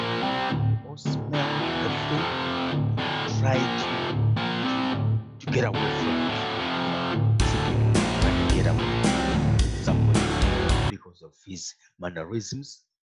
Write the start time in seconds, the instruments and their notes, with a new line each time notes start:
Already playing: distorted electric guitar A#2 F3 A#3
0.22 distorted electric guitar C3 G3 C4
0.50 distorted electric guitar D2 A2
1.06 distorted electric guitar D2 A2
1.33 distorted electric guitar D2 A2 D3
1.60 distorted electric guitar E2 B2 E3
1.87 distorted electric guitar D2 A2 D3
2.16 distorted electric guitar F2 C3 F3
2.71 distorted electric guitar D2 A2
2.97 distorted electric guitar D2 A2 D3
3.26 distorted electric guitar D2 A2
3.54 distorted electric guitar A#2 F3 A#3
3.81 distorted electric guitar F2 C3 F3
4.09 distorted electric guitar D2 A2
4.37 distorted electric guitar A#2 F3 A#3
4.64 distorted electric guitar C3 G3 C4
4.92 distorted electric guitar D2 A2
5.47 distorted electric guitar D2 A2
5.74 distorted electric guitar D2 A2 D3
6.00 distorted electric guitar E2 B2 E3
6.28 distorted electric guitar D2 A2 D3
6.57 distorted electric guitar F2 C3 F3
7.13 distorted electric guitar D2 A2
7.40 picked electric bass D1, distorted electric guitar D2 A2 D3, kick, closed hi-hat
7.68 picked electric bass D1, distorted electric guitar D2 A2
7.94 picked electric bass A#1, distorted electric guitar A#2 F3 A#3, snare, closed hi-hat
8.22 picked electric bass F1, distorted electric guitar F2 C3 F3, kick
8.50 picked electric bass D1, distorted electric guitar D2 A2, kick, closed hi-hat
8.78 picked electric bass A#1, distorted electric guitar A#2 F3 A#3
9.04 picked electric bass C2, distorted electric guitar C3 G3 C4, snare, closed hi-hat
9.32 picked electric bass D1, distorted electric guitar D2 A2
9.59 kick, closed hi-hat
9.88 picked electric bass D1, distorted electric guitar D2 A2
10.14 picked electric bass D1, distorted electric guitar D2 A2 D3, snare, closed hi-hat
10.29 snare
10.42 picked electric bass E1, distorted electric guitar E2 B2 E3, kick
10.69 picked electric bass D1, distorted electric guitar D2 A2 D3, kick, closed hi-hat